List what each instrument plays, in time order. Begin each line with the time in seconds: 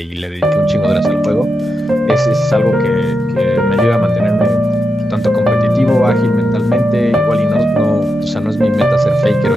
0.42 tine electric piano D#3, grand piano D5
0.63 tine electric piano G3
0.84 tine electric piano A#3, grand piano D#5
1.05 tine electric piano D4, grand piano D5
1.89 tine electric piano A#3, grand piano C5
2.10 tine electric piano C3, grand piano D5
2.31 tine electric piano D#3
2.52 tine electric piano G3, grand piano C5
2.73 tine electric piano A#3, grand piano A#4
3.36 grand piano C5
3.57 tine electric piano G3, grand piano A#4
3.78 tine electric piano A#2, grand piano D5
3.99 tine electric piano F3
4.20 tine electric piano G#3, grand piano D#5
4.41 tine electric piano A#3, grand piano D5
5.25 tine electric piano G#3, grand piano C5
5.46 tine electric piano A#2, grand piano D5
5.66 tine electric piano F3
5.88 tine electric piano G#3, grand piano C5
6.08 tine electric piano A#3, grand piano A#4
6.72 grand piano D5
6.93 tine electric piano G#3
7.14 tine electric piano D#3, grand piano D5
7.35 tine electric piano G3
7.55 tine electric piano A#3, grand piano D#5
7.76 tine electric piano D4, grand piano D5
8.60 tine electric piano A#3, grand piano C5
8.81 tine electric piano C3, grand piano D5
9.02 tine electric piano D#3
9.23 tine electric piano G3, grand piano C5
9.44 tine electric piano A#3, grand piano A#4